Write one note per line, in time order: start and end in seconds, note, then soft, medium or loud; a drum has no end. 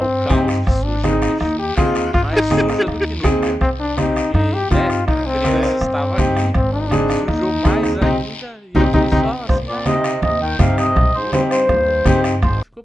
0.00 0.23 G2 medium
0.00 0.44 C4 medium
0.30 0.60 G2 medium
0.30 0.56 C4 medium
0.30 0.56 D#4 medium
0.30 0.56 G4 medium
0.30 bombo low medium
0.30 bombo rim medium
0.30 high conga medium
0.30 short guiro medium
0.48 bombo rim medium
0.48 short guiro medium
0.66 1.26 G#1 medium
0.66 0.86 C4 medium
0.66 bombo low medium
0.66 bombo rim medium
0.66 high conga soft
0.66 long guiro medium
0.84 1.05 D4 medium
1.04 1.29 C4 medium
1.04 1.40 D#4 medium
1.04 1.30 D#4 medium
1.04 1.30 G#4 medium
1.04 bombo rim medium
1.04 high conga medium
1.04 short guiro medium
1.22 bombo rim medium
1.22 short guiro medium
1.40 1.70 D#2 medium
1.40 1.58 D#4 medium
1.40 bombo rim medium
1.40 high conga soft
1.40 long guiro medium
1.59 1.76 G4 medium
1.77 2.07 D#2 medium
1.77 2.03 C4 medium
1.77 2.03 D#4 medium
1.77 2.11 F4 medium
1.77 2.03 G#4 medium
1.77 bombo low medium
1.77 bombo rim medium
1.77 high conga medium
1.77 short guiro medium
1.95 bombo rim medium
1.95 short guiro medium
2.14 2.73 G#1 medium
2.14 2.22 F4 medium
2.14 bombo low medium
2.14 bombo rim medium
2.14 high conga soft
2.14 long guiro medium
2.33 2.67 D#4 medium
2.50 2.76 C4 medium
2.50 2.77 D#4 medium
2.50 2.77 G#4 medium
2.50 bombo rim medium
2.50 high conga medium
2.50 short guiro medium
2.69 3.12 D#4 medium
2.69 bombo rim medium
2.69 short guiro medium
2.87 3.17 D#2 medium
2.87 bombo rim medium
2.87 high conga soft
2.87 long guiro medium
3.24 3.54 D#2 medium
3.24 3.50 C4 medium
3.24 3.50 D#4 medium
3.24 3.50 G#4 medium
3.24 bombo low medium
3.24 bombo rim medium
3.24 high conga medium
3.24 short guiro medium
3.43 bombo rim medium
3.43 short guiro medium
3.61 4.20 C2 medium
3.61 3.69 C4 medium
3.61 bombo low medium
3.61 bombo rim medium
3.61 high conga soft
3.61 long guiro medium
3.80 4.00 D4 medium
3.97 4.23 C4 medium
3.97 4.23 D#4 medium
3.97 4.34 D#4 medium
3.97 4.24 G4 medium
3.97 bombo rim medium
3.97 high conga medium
3.97 short guiro medium
4.16 bombo rim medium
4.16 short guiro medium
4.34 4.64 G2 medium
4.34 4.55 D#4 medium
4.34 bombo rim medium
4.34 high conga soft
4.34 long guiro medium
4.53 4.70 G4 loud
4.71 5.01 G2 medium
4.71 4.97 C4 medium
4.71 4.97 D#4 medium
4.71 5.05 F4 medium
4.71 4.97 G4 medium
4.71 bombo low medium
4.71 bombo rim medium
4.71 high conga medium
4.71 short guiro medium
4.90 bombo rim medium
4.90 short guiro medium
5.08 5.67 C2 medium
5.08 5.27 D#4 medium
5.08 bombo low medium
5.08 bombo rim medium
5.08 high conga soft
5.08 long guiro medium
5.26 5.62 C4 medium
5.44 5.70 C4 medium
5.44 5.71 D#4 medium
5.44 5.71 A#4 medium
5.44 bombo rim medium
5.44 high conga medium
5.44 short guiro medium
5.62 6.32 C4 medium
5.62 bombo rim medium
5.62 short guiro medium
5.81 6.11 G2 medium
5.81 bombo rim medium
5.81 high conga soft
5.81 long guiro medium
6.18 6.47 G2 medium
6.18 6.44 C4 medium
6.18 6.44 D#4 medium
6.18 6.44 G4 medium
6.18 bombo low medium
6.18 bombo rim medium
6.18 high conga medium
6.18 short guiro medium
6.37 bombo rim medium
6.37 short guiro medium
6.54 7.14 G#1 medium
6.54 6.72 C4 medium
6.54 bombo low medium
6.54 bombo rim medium
6.54 high conga soft
6.54 long guiro medium
6.73 6.82 D4 medium
6.81 6.89 D#4 medium
6.87 7.29 D4 medium
6.91 7.17 C4 medium
6.91 7.18 D#4 medium
6.91 7.18 G#4 medium
6.91 bombo rim medium
6.91 high conga medium
6.91 short guiro medium
7.10 bombo rim medium
7.10 short guiro medium
7.28 7.58 D#2 medium
7.28 7.82 D#4 medium
7.28 bombo rim medium
7.28 high conga soft
7.28 long guiro medium
7.65 7.94 D#2 medium
7.65 7.91 C4 medium
7.65 7.91 D#4 medium
7.65 7.91 G#4 medium
7.65 bombo low medium
7.65 bombo rim medium
7.65 high conga medium
7.65 short guiro medium
7.83 7.91 D#4 medium
7.83 bombo rim medium
7.83 short guiro medium
8.02 8.15 C2 medium
8.02 8.14 C4 medium
8.02 8.11 D#4 medium
8.02 8.14 D#4 medium
8.02 8.14 G4 medium
8.02 bombo low medium
8.02 high conga medium
8.02 long guiro medium
8.75 8.89 C2 medium
8.75 8.87 C4 medium
8.75 8.84 D#4 medium
8.75 8.87 D#4 medium
8.75 8.87 G4 medium
8.75 bombo low medium
8.75 high conga medium
8.75 long guiro medium
8.93 9.07 C2 medium
8.93 9.06 C4 medium
8.93 9.02 D#4 medium
8.93 9.06 D#4 medium
8.93 9.06 G4 medium
8.93 bombo low medium
8.93 high conga medium
8.93 long guiro medium
9.12 9.26 C2 medium
9.12 9.24 C4 medium
9.12 9.21 D#4 medium
9.12 9.24 D#4 medium
9.12 9.24 G4 medium
9.12 bombo low medium
9.12 high conga medium
9.12 long guiro medium
9.49 9.64 C2 medium
9.49 9.57 G2 medium
9.49 9.57 C5 medium
9.49 bombo low medium
9.49 bombo rim medium
9.49 high conga soft
9.49 low conga medium
9.49 long guiro medium
9.68 9.85 A#2 medium
9.68 9.85 D5 medium
9.86 10.20 C3 medium
9.86 10.11 C4 medium
9.86 10.12 D#4 medium
9.86 10.12 G4 medium
9.86 10.20 D#5 medium
9.86 bombo rim medium
9.86 high conga medium
9.86 short guiro medium
10.04 bombo rim medium
10.04 short guiro medium
10.22 10.52 D#2 medium
10.22 10.40 C3 medium
10.22 10.40 D#5 medium
10.22 bombo rim medium
10.22 high conga soft
10.22 low conga medium
10.22 long guiro medium
10.41 10.58 D#3 medium
10.41 10.59 G5 medium
10.59 10.98 G2 medium
10.59 10.76 C3 medium
10.59 10.85 C4 medium
10.59 10.85 D#4 medium
10.59 10.85 G4 medium
10.59 10.77 F5 medium
10.59 bombo low medium
10.59 bombo rim medium
10.59 high conga medium
10.59 low conga medium
10.59 short guiro medium
10.78 11.12 C3 medium
10.78 11.16 D#5 medium
10.78 bombo rim medium
10.78 short guiro medium
10.96 11.11 C2 medium
10.96 bombo low medium
10.96 bombo rim medium
10.96 high conga soft
10.96 low conga medium
10.96 long guiro medium
11.15 11.32 G#2 medium
11.15 11.31 C5 medium
11.32 11.41 G2 medium
11.32 11.58 C4 medium
11.32 11.59 D#4 medium
11.32 11.59 G4 medium
11.32 11.41 C5 medium
11.32 bombo rim medium
11.32 high conga medium
11.32 short guiro medium
11.51 12.21 G2 medium
11.51 12.20 C5 loud
11.51 bombo rim medium
11.51 short guiro medium
11.69 11.98 D#2 medium
11.69 bombo rim medium
11.69 high conga soft
11.69 low conga medium
11.69 long guiro medium
12.05 12.44 G2 medium
12.05 12.31 C4 medium
12.05 12.32 D#4 medium
12.05 12.32 G4 loud
12.05 bombo low medium
12.05 bombo rim medium
12.05 high conga medium
12.05 short guiro medium
12.24 bombo rim medium
12.24 short guiro medium
12.42 12.57 G#1 medium
12.42 12.60 G#2 medium
12.42 12.60 C5 medium
12.42 bombo low medium
12.42 bombo rim medium
12.42 high conga soft
12.42 long guiro medium